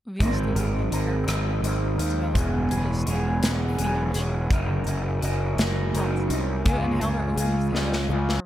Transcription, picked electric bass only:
0.20 0.54 G#1 medium
0.55 0.89 G#1 medium
0.91 1.25 G#1 medium
1.27 1.61 G#1 medium
1.62 1.96 G#1 medium
1.98 2.32 D#2 medium
2.35 2.68 E1 medium
2.70 3.04 E1 medium
3.06 3.40 E1 medium
3.42 3.76 E1 medium
3.78 4.12 E1 medium
4.14 4.48 E1 medium
4.50 4.84 F#1 medium
4.86 5.20 F#1 medium
5.22 5.56 F#1 medium
5.57 5.91 F#1 medium
5.94 6.28 F#1 medium
6.30 6.63 C2 medium
6.65 6.99 C#2 medium
7.01 7.35 C#2 medium
7.36 7.71 C#2 medium
7.73 8.07 C#2 medium
8.09 8.40 C#2 medium

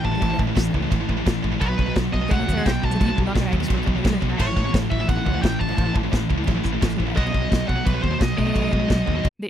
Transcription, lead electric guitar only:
0.05 0.37 A5 loud
1.61 1.94 B4 medium
2.13 2.31 D#5 medium
2.31 2.63 F#5 loud
2.66 2.84 G5 loud
2.84 3.18 A5 loud
4.41 4.73 C#5 medium
4.91 5.09 E5 medium
5.08 5.41 F#5 loud
5.42 5.59 G5 loud
5.59 5.95 A5 loud
7.17 7.68 D#5 loud
7.68 7.86 F#5 loud
7.85 8.01 B4 loud
8.03 8.21 C5 loud
8.21 8.38 D#5 loud
8.39 9.29 D#5 medium

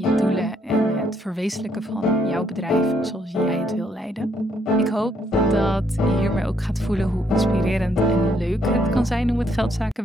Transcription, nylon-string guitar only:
0.03 0.35 D3 medium
0.03 0.37 A3 medium
0.03 0.38 C4 medium
0.03 0.38 F4 medium
0.03 0.38 A4 medium
0.36 0.63 D3 medium
0.36 0.65 A3 medium
0.69 1.01 D3 medium
0.69 1.03 A3 medium
0.69 1.03 C4 medium
0.69 1.04 F4 medium
0.69 1.04 A4 medium
1.02 1.29 D3 medium
1.02 1.31 A3 medium
1.52 1.67 D3 soft
1.52 1.71 A3 medium
1.69 1.84 D3 medium
1.69 1.87 A3 medium
1.85 2.01 D3 soft
1.85 2.02 A3 soft
2.02 2.34 D3 medium
2.02 2.36 A3 medium
2.02 2.36 C4 medium
2.02 2.36 F4 medium
2.02 2.37 A4 medium
2.35 2.51 D3 medium
2.35 2.53 A3 medium
2.52 2.67 D3 soft
2.52 2.68 A3 soft
2.68 3.00 D3 medium
2.68 3.02 A3 medium
2.68 3.02 C4 medium
2.68 3.02 F4 medium
2.68 3.03 A4 medium
3.01 3.28 D3 medium
3.01 3.30 A3 medium
3.34 3.66 D3 medium
3.34 3.68 A3 medium
3.34 3.68 C4 medium
3.34 3.69 F4 medium
3.34 3.69 A4 medium
3.67 3.94 D3 medium
3.67 3.95 A3 medium
4.17 4.32 D3 medium
4.17 4.35 A3 medium
4.33 4.48 D3 medium
4.33 4.52 A3 medium
4.50 4.64 D3 soft
4.50 4.66 A3 soft
4.66 4.81 D3 medium
4.66 4.83 A3 medium
4.66 4.83 C4 medium
4.66 4.84 F4 medium
4.66 4.84 A4 medium
4.82 4.97 D3 soft
4.82 5.01 A3 soft
4.98 5.14 D3 medium
4.98 5.17 A3 medium
5.15 5.32 D3 soft
5.15 5.32 A3 soft
5.32 5.63 A2 medium
5.32 5.65 E3 medium
5.32 5.66 G3 medium
5.32 5.66 C4 medium
5.32 5.66 E4 medium
5.32 5.66 A4 medium
5.65 5.91 A2 medium
5.65 5.92 E3 medium
5.65 5.93 G3 medium
5.98 6.30 A2 medium
5.98 6.31 E3 medium
5.98 6.32 G3 medium
5.98 6.32 C4 medium
5.98 6.32 E4 medium
5.98 6.32 A4 medium
6.31 6.58 A2 medium
6.31 6.58 E3 medium
6.31 6.59 G3 medium
6.80 6.95 A2 soft
6.80 6.97 E3 medium
6.80 6.98 G3 medium
6.97 7.23 A2 soft
6.97 7.24 E3 medium
6.97 7.25 G3 medium
7.29 7.61 A2 medium
7.29 7.63 E3 medium
7.29 7.63 G3 medium
7.29 7.63 C4 medium
7.29 7.64 E4 medium
7.29 7.64 A4 medium
7.63 7.77 A2 medium
7.63 7.78 E3 medium
7.63 7.80 G3 medium
7.78 7.94 A2 soft
7.78 7.95 E3 soft
7.78 7.96 G3 soft
7.96 8.27 A2 medium
7.96 8.28 E3 medium
7.96 8.29 G3 medium
7.96 8.29 C4 medium
7.96 8.30 E4 medium
7.96 8.30 A4 medium
8.28 8.55 A2 medium
8.28 8.56 E3 medium
8.28 8.56 G3 medium
8.62 8.94 A2 medium
8.62 8.95 E3 medium
8.62 8.95 G3 medium
8.62 8.95 C4 medium
8.62 8.95 E4 medium
8.62 8.96 A4 medium
8.95 9.21 A2 medium
8.95 9.22 E3 medium
8.95 9.23 G3 medium
9.44 9.59 A2 medium
9.44 9.61 E3 soft
9.44 9.62 G3 medium
9.60 9.87 A2 medium
9.60 9.88 E3 medium
9.60 9.88 G3 medium

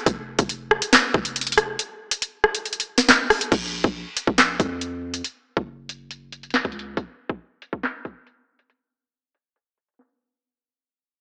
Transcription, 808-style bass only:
0.06 0.37 F1 loud
0.39 0.80 F1 loud
1.14 1.76 F1 loud
3.52 3.83 A#1 loud
3.84 4.05 A#1 loud
4.27 4.58 A#1 loud
4.60 5.22 F2 loud
5.57 6.61 F#1 loud
6.65 6.96 C#2 loud

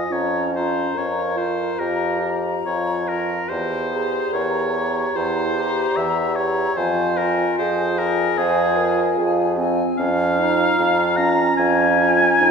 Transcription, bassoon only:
0.12 0.87 F2 soft
0.98 1.70 F2 soft
1.80 2.56 F2 medium
2.66 3.41 F2 soft
3.50 4.24 E2 medium
4.34 5.07 E2 medium
5.17 5.87 E2 medium
5.97 6.68 E2 medium
6.77 7.50 F2 medium
7.59 8.29 F2 medium
8.38 9.08 F2 medium
9.18 9.82 F2 medium
9.99 10.70 F2 medium
10.79 11.50 F2 medium
11.59 12.31 F2 medium
12.41 12.50 F2 medium

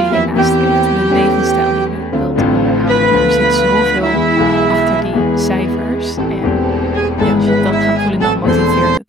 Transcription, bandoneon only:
0.00 0.11 F4 medium
0.00 0.13 F5 medium
0.12 0.24 E4 medium
0.12 0.23 E5 loud
0.38 1.84 G4 medium
0.38 1.84 G5 medium
2.90 3.98 B4 medium
2.90 3.98 B5 loud
4.03 5.00 E4 medium
4.03 4.99 E5 loud
6.97 7.08 G#4 medium
6.97 7.08 G#5 medium
7.21 7.33 A4 medium
7.21 7.32 A5 loud
7.47 7.70 B4 medium
7.47 7.69 B5 medium
7.72 7.95 E4 medium
7.72 7.97 E5 loud
7.97 8.08 G#4 medium
7.97 8.08 G#5 medium
8.22 8.33 A4 medium
8.22 8.33 A5 loud
8.48 8.97 C5 medium
8.48 8.97 C6 loud

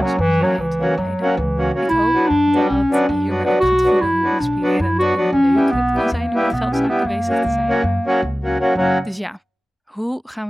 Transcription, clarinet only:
0.02 0.21 F#3 loud
0.20 0.44 E3 loud
0.43 0.61 F#3 loud
0.60 0.99 E3 loud
0.98 1.38 F#3 medium
1.37 1.74 E3 medium
1.89 2.29 E4 loud
2.28 2.68 D4 loud
2.68 3.09 C#4 loud
3.08 3.28 D4 medium
3.60 4.02 F#4 loud
4.00 4.41 E4 loud
4.40 4.82 D4 medium
4.81 4.98 E4 medium
4.99 5.15 F#4 loud
5.32 5.73 C#4 loud
5.71 6.04 B3 loud
6.04 6.14 B3 medium
6.12 6.54 A#3 medium
6.53 6.74 B3 medium
6.73 6.91 C#4 medium
6.89 7.07 B3 medium
7.06 8.44 A#3 medium
8.77 8.98 F#3 medium

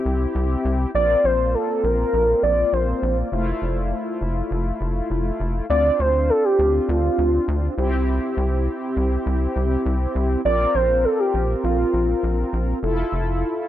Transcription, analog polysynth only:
0.00 0.91 C4 medium
0.00 0.91 E4 medium
0.00 0.91 G4 medium
0.95 3.28 A#3 medium
0.95 3.28 C4 medium
0.95 3.28 F4 medium
3.32 5.66 A3 medium
3.32 5.66 E4 medium
3.32 5.66 F4 medium
5.70 7.74 C4 medium
5.70 7.74 D4 medium
5.70 7.74 F4 medium
7.78 10.41 C4 medium
7.78 10.41 E4 medium
7.78 10.41 G4 medium
10.45 12.79 C4 medium
10.45 12.79 F4 medium
10.45 12.79 A#4 medium
12.83 13.69 E4 medium
12.83 13.69 F4 medium
12.83 13.69 A4 medium

